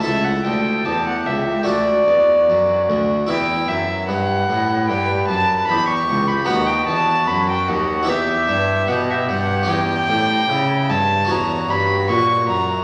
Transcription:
0.01 A3 E4 A4 E5
0.05 C#2
0.24 F#5
0.44 D2 G5
0.85 E2 G4 A5
1.06 F#5
1.26 C#2 E5
1.63 D2 A3 F#4 D5
1.68 D2
2.07 E2
2.47 F#2
2.88 D2
3.27 E2 E4 B4 G5
3.68 F#2 E5
4.08 G2 B4 F#5
4.49 A2
4.88 G2 G5
5.28 F#2 A5
5.68 E2 G4 B5
5.88 C#6
6.09 C#2
6.27 B5
6.45 D#2 B3 F#4 B4 F#5
6.50 D#2
6.66 G5
6.87 E2 A5
7.27 F#2 B5
7.50 G5
7.68 D#2 F#5
8.03 E4 G4 B4
8.07 E2 G4 E5
8.48 G2
8.88 B2 F#5
9.11 E5
9.29 G2 F#5
9.63 C#4 G4 C#5
9.68 E2 G4 G5
10.09 A2
10.49 C#3 E4
10.89 G2 A5
11.25 E2 C#4 F#4 C#5
11.29 E2 F#4 A#5
11.68 G2 B5
12.08 A#2 F#4 C#6
12.49 F#2 A#5

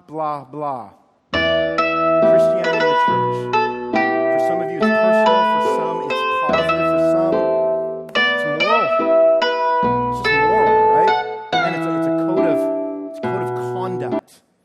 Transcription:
1.33 E2 E3 D5
1.78 E5
2.22 B3 E4 G4
2.64 B4
2.73 A4
2.80 B4
3.08 B1 B2
3.53 A4
3.93 B3 E4 G4
4.79 A1 A3 A4
5.26 B4
5.65 C4 G4 A4
6.10 C5
6.49 E2 E3
6.53 E5
6.58 D5
6.69 E5
7.32 G4 A4 C5
8.15 B1 B3 D5
8.60 E5
8.99 E4 G4 B4
9.42 B4
9.83 B1 B3
10.25 A4
10.66 A4 B4 D#5
11.08 F#5
11.52 E3 E5
12.37 D4 E4 G4
13.23 B2
14.11 D4 E4 G4

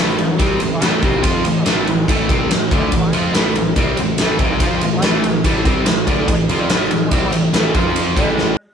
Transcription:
Already playing: A2 E3
0.00 A1 A3
0.18 A1 A2 E3, ride
0.39 C2 C3 G3 C4, kick, ride
0.60 A1 A2 E3, ride
0.80 A1 A2 E3 A3, snare, ride
1.02 C2 C3 G3 C4, kick, ride
1.23 F2 F3 C4 F4, kick, ride
1.45 A1 A2 E3, ride
1.65 A1 A2 E3 A3, snare, ride
1.87 A1 A2 E3, ride
2.08 A1 A2 E3 A3, kick, ride
2.29 C2 C3 G3 C4, kick, ride
2.49 A1 A2 E3, snare, ride
2.71 D2 D3 A3 D4, kick, ride
2.92 A1 A2 E3, kick, ride
3.13 F2 F3 C4 F4, ride
3.33 A1 A2 E3 A3, snare, ride
3.55 A1 A2 E3, ride
3.76 C2 C3 G3 C4, kick, ride
3.97 A1 A2 E3, ride
4.18 A1 A2 E3 A3, snare, ride
4.39 C2 C3 G3 C4, kick, ride
4.60 F2 F3 C4 F4, kick, ride
4.81 A1 A2 E3, ride
5.01 A1 A2 E3 A3, snare, ride
5.23 A1 A2 E3, ride
5.44 A1 A2 E3 A3, kick, ride
5.65 C2 C3 G3 C4, kick, ride
5.85 A1 A2 E3, snare, ride
6.07 D2 D3 A3 D4, kick, ride
6.28 A1 A2 E3, kick, ride
6.49 F2 F3 C4 F4, ride
6.70 A1 A2 E3 A3, snare, ride
6.90 A1 A2 E3, ride
7.11 C2 C3 G3 C4, kick, ride
7.31 A1 A2 E3, ride
7.53 A1 A2 E3 A3, snare, ride
7.75 F2 F3 C4 F4, kick, ride
7.96 ride
8.16 A1 A2 E3 A3, kick, ride
8.38 snare

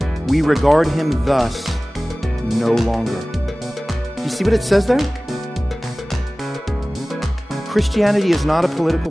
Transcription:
Already playing: G#5
0.01 E2 E3 G#3 B3 D4 E4 F#4 G#4 B4 D5 E5 D6, kick, closed hi-hat
0.16 closed hi-hat
0.28 E1, muted clean electric guitar stroke, kick, open hi-hat
0.44 E2 E3 G#3 B3 D4 E4 G#4 B4 D5, closed hi-hat, cowbell
0.56 E2, kick, clap, closed hi-hat
0.71 finger snap, muted clean electric guitar stroke, closed hi-hat
0.84 E1 E3 G#3 B3 D4 E4 F#4 G#4 B4 D5, open hi-hat
0.99 closed hi-hat
1.12 E2, kick, closed hi-hat
1.27 cowbell
1.40 E1, clap, open hi-hat
1.55 E2, closed hi-hat, cowbell
1.67 E2 E4 G#4 B4 D5, kick, clap, closed hi-hat
1.82 closed hi-hat
1.95 E1 E3 G#3 B3 D4 G#4, finger snap, open hi-hat
2.10 muted clean electric guitar stroke, closed hi-hat, cowbell
2.23 B1 D3 A3 B3 F#4 A4 B4 D5 F#5 A5, kick, closed hi-hat
2.38 closed hi-hat
2.51 B2, muted clean electric guitar stroke, open hi-hat
2.65 D3 A3 B3 C#4 F#4 G#4 A4 B4 D5, closed hi-hat, cowbell
2.78 B1 B4, kick, clap, closed hi-hat
2.93 finger snap, muted clean electric guitar stroke, closed hi-hat
3.06 B2 D3 A3 B3 F#4 A4 B4 D5, open hi-hat
3.21 closed hi-hat
3.34 B1 D5, kick, closed hi-hat
3.48 cowbell
3.61 B2 D5, open hi-hat
3.77 closed hi-hat, cowbell
3.89 B1 F#4 A4 B4 D5, kick, clap, closed hi-hat
4.05 closed hi-hat
4.17 B2, finger snap, open hi-hat
4.32 muted clean electric guitar stroke, closed hi-hat, cowbell
4.44 B1 D3 A3 B3 F#4 A4 B4 D5 E5, kick, closed hi-hat
4.60 closed hi-hat
4.73 B2 F#5, muted clean electric guitar stroke, kick, open hi-hat
4.87 B1 D3 A3 B3 C#4 F#4 G#4 A4 B4 D5, closed hi-hat, cowbell
5.00 B1, kick, clap, closed hi-hat
5.15 finger snap, muted clean electric guitar stroke, closed hi-hat
5.28 B2 D3 A3 B3 F#4 A4 B4 D5, open hi-hat
5.43 closed hi-hat
5.56 B1, kick, closed hi-hat
5.71 cowbell
5.84 B2, clap, open hi-hat
5.98 B1, closed hi-hat, cowbell
6.12 B1 F#4 A4 B4 D5, kick, clap, closed hi-hat
6.27 closed hi-hat
6.39 C#3 E4 G#4 B4 C#5 E5 G#5 C#6, finger snap, open hi-hat
6.54 closed hi-hat, cowbell
6.67 C#2 E3 G#3 B3 C#4 G#4, kick, closed hi-hat
6.82 closed hi-hat
6.95 C#3, muted clean electric guitar stroke, open hi-hat
7.10 E3 G#3 B3 C#4 E4 G#4 B4 C#5, closed hi-hat, cowbell
7.23 C#2, kick, clap, closed hi-hat
7.37 finger snap, muted clean electric guitar stroke, closed hi-hat
7.50 C#3 E3 G#3 B3 C#4 E4 G#4 B4 C#5, open hi-hat
7.66 closed hi-hat
7.79 C#2, kick, closed hi-hat
7.94 cowbell
8.06 C#3, open hi-hat
8.21 closed hi-hat, cowbell
8.34 C#2 E4 G#4 B4 C#5, kick, clap, closed hi-hat
8.49 closed hi-hat
8.62 C#3, finger snap, open hi-hat
8.76 muted clean electric guitar stroke, closed hi-hat, cowbell
8.89 E2 E3 G#3 B3 D4 E4 F#4 G#4 B4 D5 G#5 D6, kick, closed hi-hat

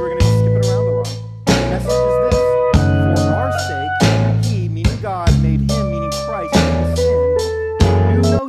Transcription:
Already playing: C#2 B4
0.20 A1, kick, closed hi-hat
0.63 closed hi-hat
1.05 closed hi-hat
1.47 B1 B2 D#3 A3 C#4, snare, closed hi-hat
1.85 B4 D5 D#5
1.89 closed hi-hat
2.31 B4 D#5, kick, closed hi-hat
2.73 F#1 D#3 A3 C#4 D#5 F#5, kick, closed hi-hat
3.15 D#5 F#5, closed hi-hat
3.55 F5 F#5, closed hi-hat
4.00 A1 B2 D#3 A3 C#4, snare, closed hi-hat
4.43 closed hi-hat
4.84 kick, closed hi-hat
5.27 C#2, kick, closed hi-hat
5.69 D5, closed hi-hat
6.12 closed hi-hat
6.52 E2 B2 D#3 A3 C#4, snare, closed hi-hat
6.96 B4, closed hi-hat
7.36 A4, closed hi-hat
7.79 F#2 E3 F#3 A#3 E4 G#4, kick, closed hi-hat
7.84 G#4
8.23 E5, closed hi-hat

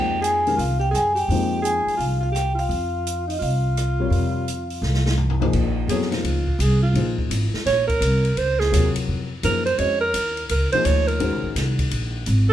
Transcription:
Already playing: F2 F3 G#3 A#3 D#4 G4 C5 G5
0.22 G#4 G#5, closed hi-hat
0.47 D#3 G#3 C#4 G4 A#4, open hi-hat
0.57 C2 F4 F5, open hi-hat
0.80 G4 G5
0.91 F#2 G#4 G#5, cross-stick, closed hi-hat
1.15 G4 G5, open hi-hat
1.28 F2 F3 G#3 A#3 D#4 C5, open hi-hat
1.62 G#4 G#5, closed hi-hat
1.86 muted upright bass stroke, open hi-hat
1.96 C2 F4 F5, open hi-hat
2.20 F4 F5
2.32 G4 G5, cross-stick, closed hi-hat
2.55 F4, open hi-hat
2.59 F5
2.69 F2, open hi-hat
3.07 closed hi-hat
3.27 D#4 D#5, open hi-hat
3.39 C2 F4 F5, open hi-hat
3.77 cross-stick, closed hi-hat
4.00 C3 G3 F4 A#4 C#5
4.10 F2, open hi-hat
4.48 closed hi-hat
4.70 open hi-hat
4.82 C2, snare
4.94 snare
5.06 snare
5.17 floor tom
5.30 floor tom
5.40 F3 A#3 D#4 G#4 C5, floor tom
5.53 A#1, kick, crash
5.88 F2 F#3 B3 E4 G#4 A4 C#5, hi-hat pedal, ride
6.02 snare
6.11 F3 A#3 D#4 F4 G#4 C5, snare, ride
6.23 C#2, ride
6.47 kick
6.59 C2 G#4, hi-hat pedal, ride
6.82 F4
6.94 A#1 F3 A#3 D#4 G#4 C5, ride
7.18 kick
7.30 G#1, hi-hat pedal, ride
7.53 muted upright bass stroke, snare
7.65 A#1 C#5, snare, ride
7.87 A#4, kick, ride
8.01 C2, hi-hat pedal, ride
8.25 ride
8.36 C#2 C5, ride
8.59 G#4, snare
8.72 D#2 C3 F#3 F4 A#4 C#5, hi-hat pedal, ride
8.95 muted upright bass stroke, ride
9.08 F2
9.43 F#2 F3 A#3 D#4 G#4 A#4 C5, hi-hat pedal, ride
9.66 C5, ride
9.78 F2 G#3 C#4 F#4 C5 C#5 D#5, ride
10.01 A#4
10.14 D#2, hi-hat pedal, ride
10.37 ride
10.49 C#2 A#4, ride
10.72 F3 A#3 D#4 G#4 C5, muted upright bass stroke, ride
10.85 D2 C#5, hi-hat pedal, ride
11.07 A#4, ride
11.20 D#2 D#3 G#3 C#4 F#4 C5, ride
11.32 C#2
11.43 A#1
11.55 C2, snare, hi-hat pedal, ride
11.79 kick, ride
11.91 A#1, ride
12.26 G#1, hi-hat pedal, ride
12.49 A4

